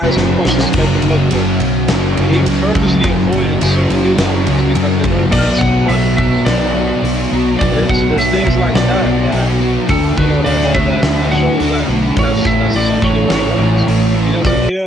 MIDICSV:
0, 0, Header, 1, 6, 480
1, 0, Start_track
1, 0, Key_signature, 2, "minor"
1, 0, Tempo, 570885
1, 626, Time_signature, 4, 2, 24, 8
1, 12356, End_track
2, 0, Start_track
2, 0, Title_t, "Lead electric guitar"
2, 0, Program_c, 0, 29
2, 0, Note_on_c, 0, 71, 87
2, 339, Note_off_c, 0, 71, 0
2, 4474, Note_on_c, 0, 74, 93
2, 4697, Note_on_c, 0, 78, 88
2, 4723, Note_off_c, 0, 74, 0
2, 4947, Note_on_c, 0, 76, 90
2, 4955, Note_off_c, 0, 78, 0
2, 5178, Note_off_c, 0, 76, 0
2, 5188, Note_on_c, 0, 76, 88
2, 5420, Note_off_c, 0, 76, 0
2, 5423, Note_on_c, 0, 74, 71
2, 6118, Note_off_c, 0, 74, 0
2, 6380, Note_on_c, 0, 74, 94
2, 6638, Note_off_c, 0, 74, 0
2, 6643, Note_on_c, 0, 78, 94
2, 6881, Note_on_c, 0, 76, 91
2, 6888, Note_off_c, 0, 78, 0
2, 7360, Note_off_c, 0, 76, 0
2, 7363, Note_on_c, 0, 74, 74
2, 8047, Note_off_c, 0, 74, 0
2, 8326, Note_on_c, 0, 69, 82
2, 8550, Note_off_c, 0, 69, 0
2, 8553, Note_on_c, 0, 71, 80
2, 8781, Note_on_c, 0, 74, 86
2, 8802, Note_off_c, 0, 71, 0
2, 9030, Note_off_c, 0, 74, 0
2, 9034, Note_on_c, 0, 76, 102
2, 9513, Note_on_c, 0, 78, 83
2, 9528, Note_off_c, 0, 76, 0
2, 9959, Note_off_c, 0, 78, 0
2, 10248, Note_on_c, 0, 73, 94
2, 10478, Note_off_c, 0, 73, 0
2, 10481, Note_on_c, 0, 76, 93
2, 10723, Note_off_c, 0, 76, 0
2, 10728, Note_on_c, 0, 74, 93
2, 10962, Note_off_c, 0, 74, 0
2, 10966, Note_on_c, 0, 73, 87
2, 11204, Note_off_c, 0, 73, 0
2, 11214, Note_on_c, 0, 73, 73
2, 11885, Note_off_c, 0, 73, 0
2, 12163, Note_on_c, 0, 74, 97
2, 12356, Note_off_c, 0, 74, 0
2, 12356, End_track
3, 0, Start_track
3, 0, Title_t, "Distorted electric guitar"
3, 0, Program_c, 1, 30
3, 0, Note_on_c, 1, 42, 75
3, 29, Note_on_c, 1, 54, 73
3, 44, Note_on_c, 1, 49, 64
3, 138, Note_off_c, 1, 42, 0
3, 148, Note_on_c, 1, 42, 90
3, 153, Note_off_c, 1, 49, 0
3, 155, Note_off_c, 1, 54, 0
3, 163, Note_on_c, 1, 49, 90
3, 165, Note_on_c, 1, 54, 96
3, 381, Note_off_c, 1, 42, 0
3, 391, Note_on_c, 1, 42, 77
3, 400, Note_off_c, 1, 49, 0
3, 408, Note_off_c, 1, 54, 0
3, 410, Note_on_c, 1, 49, 70
3, 418, Note_on_c, 1, 54, 75
3, 500, Note_off_c, 1, 54, 0
3, 505, Note_off_c, 1, 49, 0
3, 614, Note_off_c, 1, 42, 0
3, 626, Note_on_c, 1, 42, 80
3, 641, Note_on_c, 1, 49, 95
3, 648, Note_on_c, 1, 54, 102
3, 1096, Note_off_c, 1, 42, 0
3, 1100, Note_on_c, 1, 42, 72
3, 1103, Note_off_c, 1, 49, 0
3, 1113, Note_on_c, 1, 49, 73
3, 1119, Note_off_c, 1, 54, 0
3, 1122, Note_on_c, 1, 54, 81
3, 1575, Note_off_c, 1, 42, 0
3, 1585, Note_on_c, 1, 42, 89
3, 1586, Note_off_c, 1, 49, 0
3, 1596, Note_on_c, 1, 49, 91
3, 1606, Note_off_c, 1, 54, 0
3, 1609, Note_on_c, 1, 54, 90
3, 1815, Note_off_c, 1, 54, 0
3, 1818, Note_on_c, 1, 54, 70
3, 1827, Note_off_c, 1, 49, 0
3, 1837, Note_on_c, 1, 49, 61
3, 2056, Note_off_c, 1, 42, 0
3, 2066, Note_on_c, 1, 42, 75
3, 2068, Note_off_c, 1, 49, 0
3, 2078, Note_on_c, 1, 49, 82
3, 2085, Note_off_c, 1, 54, 0
3, 2089, Note_on_c, 1, 54, 89
3, 2536, Note_off_c, 1, 42, 0
3, 2546, Note_on_c, 1, 42, 88
3, 2553, Note_off_c, 1, 49, 0
3, 2556, Note_off_c, 1, 54, 0
3, 2563, Note_on_c, 1, 49, 97
3, 2566, Note_on_c, 1, 54, 105
3, 3023, Note_off_c, 1, 42, 0
3, 3030, Note_off_c, 1, 49, 0
3, 3033, Note_on_c, 1, 42, 79
3, 3039, Note_off_c, 1, 54, 0
3, 3040, Note_on_c, 1, 49, 83
3, 3049, Note_on_c, 1, 54, 88
3, 3500, Note_off_c, 1, 42, 0
3, 3511, Note_on_c, 1, 42, 89
3, 3517, Note_off_c, 1, 49, 0
3, 3525, Note_off_c, 1, 54, 0
3, 3528, Note_on_c, 1, 49, 85
3, 3535, Note_on_c, 1, 54, 99
3, 3741, Note_off_c, 1, 54, 0
3, 3751, Note_on_c, 1, 54, 73
3, 3764, Note_off_c, 1, 49, 0
3, 3774, Note_on_c, 1, 49, 58
3, 3975, Note_off_c, 1, 42, 0
3, 3985, Note_on_c, 1, 42, 69
3, 3990, Note_off_c, 1, 49, 0
3, 3997, Note_off_c, 1, 54, 0
3, 4000, Note_on_c, 1, 49, 70
3, 4007, Note_on_c, 1, 54, 77
3, 4456, Note_off_c, 1, 49, 0
3, 4457, Note_off_c, 1, 42, 0
3, 4460, Note_off_c, 1, 54, 0
3, 4460, Note_on_c, 1, 47, 86
3, 4470, Note_on_c, 1, 54, 88
3, 4485, Note_on_c, 1, 59, 99
3, 4698, Note_off_c, 1, 59, 0
3, 4701, Note_on_c, 1, 59, 70
3, 4723, Note_off_c, 1, 54, 0
3, 4726, Note_on_c, 1, 54, 53
3, 4941, Note_off_c, 1, 47, 0
3, 4944, Note_on_c, 1, 47, 69
3, 4945, Note_off_c, 1, 54, 0
3, 4948, Note_on_c, 1, 54, 75
3, 4956, Note_off_c, 1, 59, 0
3, 4960, Note_on_c, 1, 59, 76
3, 5179, Note_off_c, 1, 59, 0
3, 5182, Note_on_c, 1, 59, 70
3, 5201, Note_off_c, 1, 54, 0
3, 5204, Note_on_c, 1, 54, 53
3, 5418, Note_off_c, 1, 47, 0
3, 5421, Note_on_c, 1, 47, 91
3, 5428, Note_off_c, 1, 54, 0
3, 5431, Note_on_c, 1, 54, 87
3, 5434, Note_off_c, 1, 59, 0
3, 5444, Note_on_c, 1, 59, 96
3, 5654, Note_off_c, 1, 59, 0
3, 5664, Note_on_c, 1, 59, 80
3, 5688, Note_off_c, 1, 54, 0
3, 5691, Note_on_c, 1, 54, 62
3, 5900, Note_off_c, 1, 47, 0
3, 5910, Note_on_c, 1, 47, 72
3, 5918, Note_off_c, 1, 54, 0
3, 5922, Note_on_c, 1, 54, 75
3, 5923, Note_off_c, 1, 59, 0
3, 5933, Note_on_c, 1, 59, 73
3, 6140, Note_off_c, 1, 59, 0
3, 6150, Note_on_c, 1, 59, 68
3, 6163, Note_off_c, 1, 54, 0
3, 6167, Note_on_c, 1, 54, 57
3, 6378, Note_off_c, 1, 47, 0
3, 6388, Note_on_c, 1, 47, 92
3, 6398, Note_off_c, 1, 54, 0
3, 6400, Note_off_c, 1, 59, 0
3, 6401, Note_on_c, 1, 54, 90
3, 6410, Note_on_c, 1, 59, 89
3, 6620, Note_off_c, 1, 59, 0
3, 6630, Note_on_c, 1, 59, 66
3, 6649, Note_off_c, 1, 54, 0
3, 6653, Note_on_c, 1, 54, 60
3, 6852, Note_off_c, 1, 47, 0
3, 6862, Note_on_c, 1, 47, 77
3, 6873, Note_off_c, 1, 54, 0
3, 6873, Note_off_c, 1, 59, 0
3, 6876, Note_on_c, 1, 54, 77
3, 6883, Note_on_c, 1, 59, 80
3, 7100, Note_off_c, 1, 59, 0
3, 7110, Note_on_c, 1, 59, 71
3, 7133, Note_off_c, 1, 54, 0
3, 7136, Note_on_c, 1, 54, 58
3, 7347, Note_off_c, 1, 47, 0
3, 7354, Note_off_c, 1, 54, 0
3, 7358, Note_on_c, 1, 47, 89
3, 7364, Note_on_c, 1, 54, 93
3, 7369, Note_off_c, 1, 59, 0
3, 7379, Note_on_c, 1, 59, 88
3, 7591, Note_off_c, 1, 59, 0
3, 7601, Note_on_c, 1, 59, 68
3, 7609, Note_off_c, 1, 54, 0
3, 7619, Note_on_c, 1, 54, 59
3, 7825, Note_off_c, 1, 47, 0
3, 7835, Note_on_c, 1, 47, 78
3, 7836, Note_off_c, 1, 54, 0
3, 7845, Note_off_c, 1, 59, 0
3, 7846, Note_on_c, 1, 54, 78
3, 7855, Note_on_c, 1, 59, 81
3, 8060, Note_off_c, 1, 59, 0
3, 8070, Note_on_c, 1, 59, 71
3, 8079, Note_off_c, 1, 54, 0
3, 8089, Note_on_c, 1, 54, 56
3, 8299, Note_off_c, 1, 59, 0
3, 8301, Note_off_c, 1, 47, 0
3, 8304, Note_on_c, 1, 50, 86
3, 8309, Note_off_c, 1, 54, 0
3, 8320, Note_on_c, 1, 57, 95
3, 8325, Note_on_c, 1, 62, 105
3, 8544, Note_off_c, 1, 62, 0
3, 8554, Note_on_c, 1, 62, 66
3, 8568, Note_off_c, 1, 57, 0
3, 8571, Note_on_c, 1, 57, 53
3, 8777, Note_off_c, 1, 50, 0
3, 8787, Note_on_c, 1, 50, 78
3, 8795, Note_off_c, 1, 57, 0
3, 8798, Note_on_c, 1, 57, 79
3, 8804, Note_off_c, 1, 62, 0
3, 8814, Note_on_c, 1, 62, 91
3, 9023, Note_off_c, 1, 62, 0
3, 9033, Note_on_c, 1, 62, 73
3, 9052, Note_off_c, 1, 57, 0
3, 9055, Note_on_c, 1, 57, 67
3, 9263, Note_off_c, 1, 50, 0
3, 9271, Note_off_c, 1, 57, 0
3, 9273, Note_on_c, 1, 50, 92
3, 9281, Note_on_c, 1, 57, 101
3, 9287, Note_off_c, 1, 62, 0
3, 9297, Note_on_c, 1, 62, 96
3, 9514, Note_off_c, 1, 62, 0
3, 9524, Note_on_c, 1, 62, 69
3, 9536, Note_off_c, 1, 57, 0
3, 9546, Note_on_c, 1, 57, 61
3, 9739, Note_off_c, 1, 50, 0
3, 9748, Note_off_c, 1, 57, 0
3, 9749, Note_on_c, 1, 50, 74
3, 9758, Note_on_c, 1, 57, 79
3, 9761, Note_off_c, 1, 62, 0
3, 9771, Note_on_c, 1, 62, 82
3, 9979, Note_off_c, 1, 62, 0
3, 9989, Note_on_c, 1, 62, 70
3, 10000, Note_off_c, 1, 57, 0
3, 10010, Note_on_c, 1, 57, 57
3, 10216, Note_off_c, 1, 50, 0
3, 10216, Note_off_c, 1, 62, 0
3, 10224, Note_on_c, 1, 45, 81
3, 10227, Note_off_c, 1, 57, 0
3, 10234, Note_on_c, 1, 52, 91
3, 10248, Note_on_c, 1, 57, 102
3, 10450, Note_off_c, 1, 57, 0
3, 10460, Note_on_c, 1, 57, 68
3, 10469, Note_off_c, 1, 52, 0
3, 10479, Note_on_c, 1, 52, 59
3, 10685, Note_off_c, 1, 45, 0
3, 10695, Note_on_c, 1, 45, 77
3, 10704, Note_off_c, 1, 52, 0
3, 10713, Note_off_c, 1, 57, 0
3, 10714, Note_on_c, 1, 52, 72
3, 10723, Note_on_c, 1, 57, 89
3, 10922, Note_off_c, 1, 57, 0
3, 10932, Note_on_c, 1, 57, 73
3, 10949, Note_off_c, 1, 52, 0
3, 10959, Note_on_c, 1, 52, 56
3, 11161, Note_off_c, 1, 45, 0
3, 11171, Note_on_c, 1, 45, 86
3, 11173, Note_off_c, 1, 52, 0
3, 11183, Note_on_c, 1, 52, 89
3, 11185, Note_off_c, 1, 57, 0
3, 11195, Note_on_c, 1, 57, 88
3, 11406, Note_off_c, 1, 57, 0
3, 11416, Note_on_c, 1, 57, 69
3, 11430, Note_off_c, 1, 52, 0
3, 11440, Note_on_c, 1, 52, 57
3, 11650, Note_off_c, 1, 45, 0
3, 11660, Note_on_c, 1, 45, 64
3, 11661, Note_off_c, 1, 52, 0
3, 11671, Note_on_c, 1, 52, 66
3, 11672, Note_off_c, 1, 57, 0
3, 11683, Note_on_c, 1, 57, 75
3, 11881, Note_off_c, 1, 57, 0
3, 11891, Note_on_c, 1, 57, 67
3, 11901, Note_off_c, 1, 52, 0
3, 11911, Note_on_c, 1, 52, 55
3, 12119, Note_off_c, 1, 45, 0
3, 12123, Note_on_c, 1, 47, 87
3, 12124, Note_off_c, 1, 57, 0
3, 12129, Note_off_c, 1, 52, 0
3, 12132, Note_on_c, 1, 54, 85
3, 12150, Note_on_c, 1, 59, 91
3, 12356, Note_off_c, 1, 47, 0
3, 12356, Note_off_c, 1, 54, 0
3, 12356, Note_off_c, 1, 59, 0
3, 12356, End_track
4, 0, Start_track
4, 0, Title_t, "Fingered electric bass"
4, 0, Program_c, 2, 33
4, 135, Note_on_c, 2, 30, 85
4, 293, Note_off_c, 2, 30, 0
4, 385, Note_on_c, 2, 35, 85
4, 540, Note_off_c, 2, 35, 0
4, 621, Note_on_c, 2, 30, 83
4, 851, Note_off_c, 2, 30, 0
4, 866, Note_on_c, 2, 30, 85
4, 1094, Note_off_c, 2, 30, 0
4, 1113, Note_on_c, 2, 30, 85
4, 1338, Note_off_c, 2, 30, 0
4, 1349, Note_on_c, 2, 35, 85
4, 1576, Note_off_c, 2, 35, 0
4, 1587, Note_on_c, 2, 30, 96
4, 1816, Note_off_c, 2, 30, 0
4, 1836, Note_on_c, 2, 30, 89
4, 2061, Note_off_c, 2, 30, 0
4, 2072, Note_on_c, 2, 37, 82
4, 2299, Note_off_c, 2, 37, 0
4, 2310, Note_on_c, 2, 37, 89
4, 2538, Note_off_c, 2, 37, 0
4, 2557, Note_on_c, 2, 30, 94
4, 2782, Note_off_c, 2, 30, 0
4, 2799, Note_on_c, 2, 30, 86
4, 3024, Note_off_c, 2, 30, 0
4, 3045, Note_on_c, 2, 30, 86
4, 3267, Note_off_c, 2, 30, 0
4, 3283, Note_on_c, 2, 30, 91
4, 3507, Note_off_c, 2, 30, 0
4, 3515, Note_on_c, 2, 30, 94
4, 3743, Note_off_c, 2, 30, 0
4, 3760, Note_on_c, 2, 37, 87
4, 3986, Note_off_c, 2, 37, 0
4, 3996, Note_on_c, 2, 42, 81
4, 4224, Note_off_c, 2, 42, 0
4, 4240, Note_on_c, 2, 30, 80
4, 4466, Note_off_c, 2, 30, 0
4, 4480, Note_on_c, 2, 35, 81
4, 4665, Note_off_c, 2, 35, 0
4, 4721, Note_on_c, 2, 35, 92
4, 4906, Note_off_c, 2, 35, 0
4, 4948, Note_on_c, 2, 35, 82
4, 5324, Note_off_c, 2, 35, 0
4, 5432, Note_on_c, 2, 35, 89
4, 5807, Note_off_c, 2, 35, 0
4, 5905, Note_on_c, 2, 35, 81
4, 6096, Note_off_c, 2, 35, 0
4, 6158, Note_on_c, 2, 35, 84
4, 6344, Note_off_c, 2, 35, 0
4, 6396, Note_on_c, 2, 35, 95
4, 6583, Note_off_c, 2, 35, 0
4, 6634, Note_on_c, 2, 35, 90
4, 6822, Note_off_c, 2, 35, 0
4, 6863, Note_on_c, 2, 35, 87
4, 7055, Note_off_c, 2, 35, 0
4, 7116, Note_on_c, 2, 35, 88
4, 7303, Note_off_c, 2, 35, 0
4, 7350, Note_on_c, 2, 35, 93
4, 7539, Note_off_c, 2, 35, 0
4, 7605, Note_on_c, 2, 35, 94
4, 7788, Note_off_c, 2, 35, 0
4, 7845, Note_on_c, 2, 35, 85
4, 8214, Note_off_c, 2, 35, 0
4, 8317, Note_on_c, 2, 38, 88
4, 8503, Note_off_c, 2, 38, 0
4, 8557, Note_on_c, 2, 38, 84
4, 8743, Note_off_c, 2, 38, 0
4, 8799, Note_on_c, 2, 38, 85
4, 9169, Note_off_c, 2, 38, 0
4, 9271, Note_on_c, 2, 38, 93
4, 9643, Note_off_c, 2, 38, 0
4, 9756, Note_on_c, 2, 38, 87
4, 9941, Note_off_c, 2, 38, 0
4, 9992, Note_on_c, 2, 35, 84
4, 10178, Note_off_c, 2, 35, 0
4, 10227, Note_on_c, 2, 33, 90
4, 10415, Note_off_c, 2, 33, 0
4, 10469, Note_on_c, 2, 33, 89
4, 10655, Note_off_c, 2, 33, 0
4, 10714, Note_on_c, 2, 33, 83
4, 10898, Note_off_c, 2, 33, 0
4, 10948, Note_on_c, 2, 33, 81
4, 11134, Note_off_c, 2, 33, 0
4, 11187, Note_on_c, 2, 33, 92
4, 11373, Note_off_c, 2, 33, 0
4, 11423, Note_on_c, 2, 33, 83
4, 11610, Note_off_c, 2, 33, 0
4, 11665, Note_on_c, 2, 33, 75
4, 12036, Note_off_c, 2, 33, 0
4, 12143, Note_on_c, 2, 35, 90
4, 12329, Note_off_c, 2, 35, 0
4, 12356, End_track
5, 0, Start_track
5, 0, Title_t, "Muted distorted electric guitar strokes"
5, 510, Note_on_c, 9, 29, 53
5, 594, Note_off_c, 9, 29, 0
5, 12356, End_track
6, 0, Start_track
6, 0, Title_t, "Drums"
6, 141, Note_on_c, 9, 38, 62
6, 225, Note_off_c, 9, 38, 0
6, 381, Note_on_c, 9, 38, 97
6, 465, Note_off_c, 9, 38, 0
6, 497, Note_on_c, 9, 38, 100
6, 581, Note_off_c, 9, 38, 0
6, 614, Note_on_c, 9, 49, 107
6, 622, Note_on_c, 9, 36, 110
6, 698, Note_off_c, 9, 49, 0
6, 706, Note_off_c, 9, 36, 0
6, 859, Note_on_c, 9, 51, 73
6, 943, Note_off_c, 9, 51, 0
6, 1099, Note_on_c, 9, 51, 95
6, 1183, Note_off_c, 9, 51, 0
6, 1346, Note_on_c, 9, 51, 62
6, 1430, Note_off_c, 9, 51, 0
6, 1582, Note_on_c, 9, 51, 87
6, 1585, Note_on_c, 9, 38, 109
6, 1666, Note_off_c, 9, 51, 0
6, 1669, Note_off_c, 9, 38, 0
6, 1827, Note_on_c, 9, 51, 66
6, 1911, Note_off_c, 9, 51, 0
6, 1947, Note_on_c, 9, 38, 31
6, 2031, Note_off_c, 9, 38, 0
6, 2070, Note_on_c, 9, 51, 91
6, 2154, Note_off_c, 9, 51, 0
6, 2311, Note_on_c, 9, 51, 65
6, 2314, Note_on_c, 9, 36, 84
6, 2396, Note_off_c, 9, 51, 0
6, 2398, Note_off_c, 9, 36, 0
6, 2552, Note_on_c, 9, 51, 89
6, 2556, Note_on_c, 9, 36, 105
6, 2636, Note_off_c, 9, 51, 0
6, 2640, Note_off_c, 9, 36, 0
6, 2795, Note_on_c, 9, 51, 68
6, 2879, Note_off_c, 9, 51, 0
6, 3037, Note_on_c, 9, 51, 90
6, 3121, Note_off_c, 9, 51, 0
6, 3280, Note_on_c, 9, 51, 69
6, 3364, Note_off_c, 9, 51, 0
6, 3516, Note_on_c, 9, 51, 97
6, 3519, Note_on_c, 9, 38, 103
6, 3600, Note_off_c, 9, 51, 0
6, 3603, Note_off_c, 9, 38, 0
6, 3755, Note_on_c, 9, 51, 75
6, 3839, Note_off_c, 9, 51, 0
6, 3995, Note_on_c, 9, 51, 88
6, 4079, Note_off_c, 9, 51, 0
6, 4235, Note_on_c, 9, 51, 68
6, 4238, Note_on_c, 9, 36, 77
6, 4319, Note_off_c, 9, 51, 0
6, 4322, Note_off_c, 9, 36, 0
6, 4473, Note_on_c, 9, 49, 104
6, 4479, Note_on_c, 9, 36, 99
6, 4557, Note_off_c, 9, 49, 0
6, 4563, Note_off_c, 9, 36, 0
6, 4718, Note_on_c, 9, 36, 77
6, 4802, Note_off_c, 9, 36, 0
6, 4953, Note_on_c, 9, 46, 52
6, 5037, Note_off_c, 9, 46, 0
6, 5199, Note_on_c, 9, 36, 72
6, 5283, Note_off_c, 9, 36, 0
6, 5433, Note_on_c, 9, 46, 52
6, 5436, Note_on_c, 9, 38, 105
6, 5517, Note_off_c, 9, 46, 0
6, 5520, Note_off_c, 9, 38, 0
6, 5926, Note_on_c, 9, 46, 55
6, 6010, Note_off_c, 9, 46, 0
6, 6398, Note_on_c, 9, 46, 55
6, 6400, Note_on_c, 9, 36, 104
6, 6482, Note_off_c, 9, 46, 0
6, 6484, Note_off_c, 9, 36, 0
6, 6637, Note_on_c, 9, 36, 88
6, 6722, Note_off_c, 9, 36, 0
6, 6875, Note_on_c, 9, 46, 56
6, 6959, Note_off_c, 9, 46, 0
6, 7003, Note_on_c, 9, 38, 35
6, 7087, Note_off_c, 9, 38, 0
6, 7119, Note_on_c, 9, 36, 75
6, 7203, Note_off_c, 9, 36, 0
6, 7358, Note_on_c, 9, 46, 56
6, 7360, Note_on_c, 9, 38, 108
6, 7442, Note_off_c, 9, 46, 0
6, 7444, Note_off_c, 9, 38, 0
6, 7838, Note_on_c, 9, 46, 56
6, 7922, Note_off_c, 9, 46, 0
6, 8312, Note_on_c, 9, 46, 56
6, 8318, Note_on_c, 9, 36, 95
6, 8396, Note_off_c, 9, 46, 0
6, 8402, Note_off_c, 9, 36, 0
6, 8556, Note_on_c, 9, 36, 87
6, 8640, Note_off_c, 9, 36, 0
6, 8795, Note_on_c, 9, 46, 58
6, 8879, Note_off_c, 9, 46, 0
6, 8920, Note_on_c, 9, 38, 31
6, 9004, Note_off_c, 9, 38, 0
6, 9036, Note_on_c, 9, 36, 78
6, 9120, Note_off_c, 9, 36, 0
6, 9272, Note_on_c, 9, 46, 54
6, 9274, Note_on_c, 9, 38, 109
6, 9356, Note_off_c, 9, 46, 0
6, 9358, Note_off_c, 9, 38, 0
6, 9753, Note_on_c, 9, 46, 53
6, 9837, Note_off_c, 9, 46, 0
6, 10228, Note_on_c, 9, 46, 48
6, 10231, Note_on_c, 9, 36, 100
6, 10312, Note_off_c, 9, 46, 0
6, 10315, Note_off_c, 9, 36, 0
6, 10469, Note_on_c, 9, 36, 85
6, 10553, Note_off_c, 9, 36, 0
6, 10705, Note_on_c, 9, 46, 51
6, 10789, Note_off_c, 9, 46, 0
6, 10949, Note_on_c, 9, 36, 72
6, 11033, Note_off_c, 9, 36, 0
6, 11181, Note_on_c, 9, 46, 57
6, 11184, Note_on_c, 9, 38, 112
6, 11265, Note_off_c, 9, 46, 0
6, 11268, Note_off_c, 9, 38, 0
6, 11670, Note_on_c, 9, 46, 57
6, 11754, Note_off_c, 9, 46, 0
6, 12147, Note_on_c, 9, 36, 99
6, 12147, Note_on_c, 9, 46, 53
6, 12231, Note_off_c, 9, 36, 0
6, 12231, Note_off_c, 9, 46, 0
6, 12356, End_track
0, 0, End_of_file